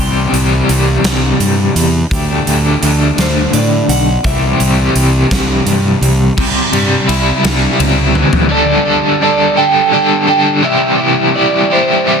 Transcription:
0.00 0.25 C2 medium
0.00 2.11 C3 medium
0.00 2.09 E3 medium
0.00 2.10 G3 medium
0.00 2.11 C4 medium
0.00 2.12 G4 medium
0.00 1.36 C6 medium
0.32 0.60 C2 medium
0.32 closed hi-hat medium
0.69 0.96 C2 medium
0.69 closed hi-hat medium
1.04 1.31 C2 medium
1.04 snare loud
1.04 closed hi-hat medium
1.40 1.67 G2 medium
1.40 closed hi-hat medium
1.75 2.03 E2 medium
1.75 closed hi-hat medium
2.09 2.39 D2 medium
2.09 4.24 D3 medium
2.09 4.25 A3 medium
2.09 4.25 D4 medium
2.09 4.26 G4 medium
2.09 kick loud
2.09 closed hi-hat medium
2.47 2.74 D2 medium
2.47 closed hi-hat medium
2.82 3.10 D2 medium
2.82 closed hi-hat medium
3.18 3.45 D2 medium
3.18 3.54 C5 medium
3.18 snare loud
3.18 closed hi-hat loud
3.53 3.81 A2 medium
3.53 3.87 D5 medium
3.53 closed hi-hat medium
3.88 4.16 B1 medium
3.88 4.25 F#5 medium
3.88 closed hi-hat medium
4.23 4.52 C2 medium
4.23 6.37 C3 medium
4.23 6.38 E3 medium
4.23 6.38 G3 medium
4.23 6.39 C4 medium
4.23 6.39 G4 medium
4.23 5.64 E5 medium
4.23 kick loud
4.23 closed hi-hat medium
4.60 4.88 C2 medium
4.60 closed hi-hat medium
4.95 5.23 C2 medium
4.95 closed hi-hat medium
5.31 5.59 C2 medium
5.31 kick medium
5.31 snare loud
5.31 closed hi-hat medium
5.66 5.94 G2 medium
5.66 closed hi-hat medium
6.01 6.29 C2 medium
6.01 closed hi-hat medium
6.37 6.59 C2 medium
6.37 8.16 C3 medium
6.37 kick loud
6.37 crash loud
6.73 6.95 G2 medium
6.73 7.43 G3 medium
6.73 ride medium
7.08 7.30 C2 medium
7.08 8.51 E4 medium
7.08 ride medium
7.44 7.66 C2 medium
7.44 8.49 G3 medium
7.44 snare loud
7.44 ride loud
7.79 8.23 C#2 medium
7.79 8.51 C4 medium
7.79 ride medium
8.14 8.49 E3 medium
8.14 high tom medium
8.33 floor tom medium
8.49 9.19 D3 loud
8.49 8.87 G3 loud
8.49 8.85 D4 loud
8.49 8.84 A4 loud
8.49 9.18 D5 medium
8.85 9.21 G3 medium
8.85 9.21 D4 medium
8.85 9.21 A4 medium
9.20 9.91 D3 medium
9.20 9.59 G3 medium
9.20 9.57 D4 loud
9.20 9.55 A4 medium
9.20 9.55 D5 medium
9.56 9.92 G3 medium
9.56 9.92 D4 medium
9.56 9.93 A4 medium
9.56 10.28 G5 loud
9.92 10.61 D3 medium
9.92 10.29 G3 medium
9.92 10.28 D4 medium
9.92 10.26 A4 medium
10.27 10.64 G3 medium
10.27 10.62 D4 medium
10.27 10.61 A4 medium
10.27 10.38 G5 medium
10.62 11.34 C3 loud
10.62 11.33 E3 loud
10.62 11.01 G3 loud
10.62 10.99 E4 loud
10.62 10.98 G4 loud
10.62 11.35 E5 medium
10.98 11.35 G3 medium
10.98 11.35 E4 medium
10.98 11.37 G4 medium
11.34 12.05 E3 medium
11.34 11.73 G3 medium
11.34 11.70 E4 medium
11.34 11.70 G4 loud
11.34 11.72 D5 medium
11.70 12.06 G3 medium
11.70 12.07 E4 medium
11.70 12.08 G4 medium
11.70 12.20 C5 medium
12.06 12.20 E3 medium
12.06 12.20 G3 medium
12.06 12.20 E4 medium
12.06 12.20 G4 medium

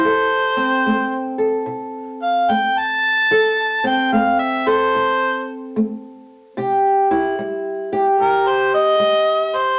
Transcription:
0.00 1.37 C5 loud
0.04 0.80 F3 medium
0.04 1.38 A4 medium
0.57 3.83 C4 medium
0.86 1.62 A3 medium
1.38 3.27 A4 medium
1.66 2.43 C3 medium
2.23 2.53 F5 medium
2.50 3.25 A3 medium
2.50 2.80 G5 medium
2.78 3.83 A5 loud
3.31 4.07 F3 medium
3.31 4.65 A4 medium
3.84 7.10 C4 medium
3.84 4.12 G5 medium
4.12 4.88 A3 medium
4.12 4.38 F5 medium
4.39 4.70 E5 medium
4.67 6.55 A4 medium
4.67 5.47 C5 loud
4.95 5.70 C3 medium
5.76 6.52 A3 medium
6.57 7.33 C3 medium
6.57 7.92 G4 medium
7.11 9.79 E4 medium
7.39 8.14 G3 medium
7.93 9.79 G4 medium
8.20 8.96 G2 medium
8.20 8.49 A#4 loud
8.48 8.74 C5 medium
8.74 9.58 D#5 medium
9.00 9.76 G3 medium
9.56 9.79 C5 medium

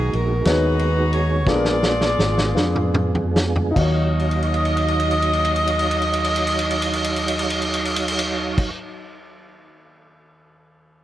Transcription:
0.00 0.42 D#3 medium
0.00 1.43 G#3 medium
0.00 0.16 B3 medium
0.00 1.46 B3 medium
0.00 0.17 D#4 medium
0.00 0.43 D#4 medium
0.00 1.44 D#4 medium
0.00 0.17 F#4 medium
0.00 0.43 F#4 medium
0.00 1.43 F#4 medium
0.00 0.15 G#4 medium
0.00 0.17 G#4 medium
0.00 1.43 G#4 medium
0.00 0.18 A#4 medium
0.13 0.44 A#1 medium
0.13 0.47 A#4 loud
0.13 ride soft
0.45 1.47 D#2 medium
0.45 1.16 B3 medium
0.45 1.16 D#4 medium
0.45 1.44 D#4 medium
0.45 1.16 F#4 medium
0.45 1.44 F#4 medium
0.45 1.17 G#4 medium
0.45 1.09 B4 loud
0.45 1.17 C#5 medium
0.45 snare loud
0.45 ride medium
0.79 ride soft
1.13 1.48 C#5 loud
1.13 ride soft
1.46 2.14 A#1 loud
1.46 2.52 A#2 medium
1.46 3.72 G#3 medium
1.46 2.22 B3 medium
1.46 3.73 B3 medium
1.46 2.22 D4 medium
1.46 3.72 D4 medium
1.46 2.22 F4 medium
1.46 3.72 F4 medium
1.46 3.31 F4 medium
1.46 1.53 G#4 medium
1.46 3.31 G#4 medium
1.46 2.23 G#4 medium
1.46 1.55 A4 medium
1.46 3.36 D5 loud
1.46 kick loud
1.46 snare medium
1.54 3.76 G#4 medium
1.54 2.26 A#4 loud
1.65 snare medium
1.83 snare medium
2.01 snare medium
2.19 2.53 G#1 medium
2.19 snare medium
2.38 snare medium
2.54 3.73 F2 medium
2.54 3.38 B3 medium
2.54 3.38 D4 medium
2.54 3.39 F4 medium
2.54 3.39 G#4 medium
2.54 3.39 B4 medium
2.54 snare medium
2.76 mid tom medium
2.94 mid tom loud
3.15 floor tom medium
3.36 snare loud
3.56 floor tom medium
3.71 8.68 D#4 medium
3.71 8.69 F4 medium
3.76 8.70 D#2 medium
3.76 8.71 D#2 medium
3.76 8.70 F#3 medium
3.76 8.70 D#4 medium
3.76 8.71 F#4 medium
3.76 8.71 C#5 medium
3.76 8.71 D#5 loud
3.76 8.71 F5 medium
3.76 kick loud
3.76 crash medium
3.81 8.73 C#5 medium
4.20 crash soft
4.31 ride soft
4.42 crash soft
4.54 ride soft
4.65 crash medium
4.77 ride medium
4.88 crash medium
5.00 ride medium
5.11 crash medium
5.22 ride medium
5.33 crash medium
5.45 ride medium
5.56 crash medium
5.67 ride medium
5.79 crash medium
5.91 ride medium
6.02 crash medium
6.13 ride medium
6.24 crash medium
6.36 ride medium
6.47 crash medium
6.59 ride medium
6.71 crash medium
6.82 ride medium
6.93 crash medium
7.04 ride medium
7.16 crash medium
7.28 ride medium
7.39 crash medium
7.50 ride medium
7.62 crash medium
7.74 ride medium
7.85 crash medium
7.96 ride medium
8.08 crash loud
8.19 ride medium
8.58 kick loud
8.58 crash loud

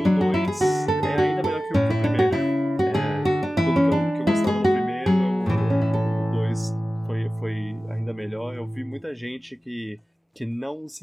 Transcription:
0.05 0.46 F#3 medium
0.05 0.20 D4 medium
0.21 0.33 F#4 medium
0.34 0.47 E4 medium
0.48 0.60 G#4 medium
0.61 1.43 D3 medium
0.61 0.88 F#4 medium
0.88 1.02 A4 loud
1.03 1.17 G#4 medium
1.18 1.44 F#4 loud
1.44 1.73 A4 loud
1.74 2.16 A2 medium
1.74 1.89 C#4 loud
1.90 2.04 E4 medium
2.04 2.18 D4 medium
2.19 2.32 F#4 medium
2.32 2.77 C#3 medium
2.32 2.76 E4 loud
2.79 2.94 F#4 medium
2.94 3.41 D3 medium
2.94 3.25 G#4 loud
3.25 3.42 F#4 loud
3.43 3.59 D4 loud
3.57 4.08 E3 medium
3.57 3.75 E4 loud
3.76 3.91 C#4 medium
3.92 4.26 D4 loud
4.27 4.84 G#3 medium
4.27 4.46 E4 loud
4.47 4.64 G#4 loud
4.64 5.04 F#4 loud
5.06 5.47 F#3 medium
5.06 5.81 G#4 loud
5.46 8.96 A2 medium
5.46 5.56 E3 medium
5.58 9.07 E3 medium
5.70 9.20 C#4 medium
5.81 5.93 E4 medium
5.93 9.43 A4 medium

